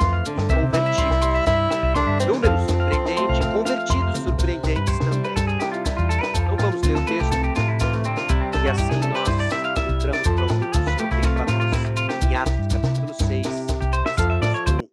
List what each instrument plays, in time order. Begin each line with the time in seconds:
Already playing: nylon-string guitar A3 C4 F4, tenor saxophone F4
0.00 fingered electric bass F2, nylon-string guitar E3, clean electric guitar C6, kick, snare, maracas
0.13 clean electric guitar F5
0.25 nylon-string guitar D3, maracas
0.38 fingered electric bass G2, snare
0.49 fingered electric bass C2, nylon-string guitar C3 E4 G4 C5, clean electric guitar E5, kick, maracas
0.62 fingered electric bass C3
0.73 fingered electric bass C3, nylon-string guitar G3, tenor saxophone E4, snare, maracas
0.85 clean electric guitar E5, maracas
0.98 nylon-string guitar G3, clean electric guitar C6, kick, snare, maracas
1.10 fingered electric bass C2, snare
1.22 nylon-string guitar G3, clean electric guitar C6, maracas
1.34 clean electric guitar E5, maracas
1.46 fingered electric bass G2, nylon-string guitar G3, tenor saxophone E4, clean electric guitar E5, kick, snare, maracas
1.70 nylon-string guitar G3, clean electric guitar E5, snare, maracas
1.83 fingered electric bass C2, clean electric guitar E5
1.94 nylon-string guitar D3, tenor saxophone D4, clean electric guitar C6, kick, snare, maracas
2.07 fingered electric bass G2, clean electric guitar E5
2.20 nylon-string guitar E3, tenor saxophone C4, maracas
2.33 snare
2.43 fingered electric bass F2, nylon-string guitar F3 C4 F4 A4, tenor saxophone C4, clean electric guitar F5, kick, maracas
2.68 fingered electric bass F2, nylon-string guitar C4, snare, maracas
2.80 clean electric guitar F5
2.92 nylon-string guitar A4, clean electric guitar C6, kick, maracas
3.06 snare
3.17 nylon-string guitar A3, clean electric guitar C6, maracas
3.29 fingered electric bass C2, clean electric guitar F5
3.41 nylon-string guitar C4, clean electric guitar F5, kick, snare, maracas
3.65 nylon-string guitar F4, clean electric guitar F5, snare, maracas
3.78 clean electric guitar F5, maracas
3.89 fingered electric bass F2, nylon-string guitar C3, clean electric guitar C6, kick, snare, maracas
4.02 clean electric guitar F5
4.14 nylon-string guitar C4, mid tom, maracas
4.27 fingered electric bass C2, floor tom, maracas
4.38 fingered electric bass C2, nylon-string guitar C3 C5, kick, crash, maracas
4.64 fingered electric bass C2, snare, maracas
4.75 fingered electric bass G2, clean electric guitar B4, maracas
4.87 nylon-string guitar G4, clean electric guitar C5, kick, maracas
5.00 fingered electric bass C3, snare
5.11 nylon-string guitar G3 E4, maracas
5.24 clean electric guitar B4, maracas
5.36 fingered electric bass G2, clean electric guitar A4, muted nylon-string guitar stroke, kick, snare, maracas
5.47 clean electric guitar G#4, maracas
5.59 nylon-string guitar C3 E4, clean electric guitar G4, snare, maracas
5.72 clean electric guitar F4, maracas
5.84 nylon-string guitar G3, clean electric guitar E4, kick, snare, maracas
5.97 fingered electric bass E2, clean electric guitar F4, maracas
6.09 clean electric guitar A4, maracas
6.21 clean electric guitar B4, snare, maracas
6.34 fingered electric bass F2, nylon-string guitar F3 F4, clean electric guitar A4, kick, maracas
6.46 muted clean electric guitar stroke
6.58 fingered electric bass A2, clean electric guitar F4, snare, maracas
6.71 maracas
6.83 fingered electric bass D2, nylon-string guitar C4, clean electric guitar F4, kick, snare, maracas
6.95 clean electric guitar A4, snare, maracas
7.07 nylon-string guitar A3 A4, clean electric guitar B4, maracas
7.20 fingered electric bass C2, clean electric guitar G4, maracas
7.32 nylon-string guitar C4, clean electric guitar A4, kick, snare, maracas
7.44 clean electric guitar G4, maracas
7.55 fingered electric bass A2, nylon-string guitar C3 C4, clean electric guitar F4, snare, maracas
7.68 clean electric guitar E4
7.80 nylon-string guitar E3, clean electric guitar F4, kick, snare, maracas
7.93 clean electric guitar A3, snare, maracas
8.04 nylon-string guitar D3, clean electric guitar C4, maracas
8.16 clean electric guitar F4, snare, maracas
8.29 fingered electric bass C2, nylon-string guitar C3 G3, clean electric guitar E4, kick, maracas
8.41 clean electric guitar C4
8.53 fingered electric bass C2, clean electric guitar A4, snare, maracas
8.66 fingered electric bass G2, clean electric guitar F#4, maracas
8.78 nylon-string guitar E4, clean electric guitar G4, kick, maracas
8.90 fingered electric bass C3, clean electric guitar G#4, snare, maracas
9.02 nylon-string guitar G3 E4, clean electric guitar A4, maracas
9.15 nylon-string guitar G4, clean electric guitar B4, maracas
9.25 fingered electric bass G2, nylon-string guitar E4, clean electric guitar C5, kick, snare, maracas
9.39 clean electric guitar D5, maracas
9.50 nylon-string guitar C3 G4, clean electric guitar E5, snare, maracas
9.64 clean electric guitar F5, maracas
9.76 nylon-string guitar E4, clean electric guitar E5, kick, snare, maracas
9.89 fingered electric bass C2, maracas
10.00 maracas
10.13 clean electric guitar D5, snare, maracas
10.24 fingered electric bass F2, nylon-string guitar F3 A4, clean electric guitar C5, kick, maracas
10.37 clean electric guitar B4, maracas
10.48 fingered electric bass A2, muted clean electric guitar stroke, snare, maracas
10.62 clean electric guitar G4, maracas
10.73 fingered electric bass D2, nylon-string guitar F4, clean electric guitar A4, kick, snare, maracas
10.87 clean electric guitar B4, snare, maracas
10.98 nylon-string guitar A3 F4, clean electric guitar G4, maracas
11.11 fingered electric bass C2, clean electric guitar E4, snare, maracas
11.23 nylon-string guitar C4, clean electric guitar F4, kick, snare, maracas
11.36 clean electric guitar A3, maracas
11.47 fingered electric bass A2, nylon-string guitar C3, clean electric guitar F4, snare, maracas
11.60 clean electric guitar F4, maracas
11.72 nylon-string guitar C4, clean electric guitar E4, kick, snare, maracas
11.85 muted clean electric guitar stroke, maracas
11.97 clean electric guitar F4, maracas
12.09 clean electric guitar G4, snare, maracas
12.21 fingered electric bass C2, nylon-string guitar E4, muted nylon-string guitar stroke, kick, maracas
12.35 snare
12.46 fingered electric bass C2, snare, maracas
12.59 fingered electric bass G2
12.70 nylon-string guitar E4, kick, snare, maracas
12.83 fingered electric bass C3, snare, maracas
12.95 nylon-string guitar E4, maracas
13.07 maracas
13.19 fingered electric bass G2, nylon-string guitar E4, kick, snare, maracas
13.44 nylon-string guitar C3 G4, snare, maracas
13.57 maracas
13.68 kick, snare, maracas
13.81 fingered electric bass C2, clean electric guitar G4, maracas
13.93 clean electric guitar C5, maracas
14.06 clean electric guitar E5, snare, maracas
14.17 fingered electric bass F2, nylon-string guitar F3 A4, clean electric guitar F5, kick, maracas
14.30 clean electric guitar E5
14.42 fingered electric bass A2, clean electric guitar D5, snare, maracas
14.54 clean electric guitar C#5, maracas
14.66 fingered electric bass D2, nylon-string guitar F4, clean electric guitar C5, kick, maracas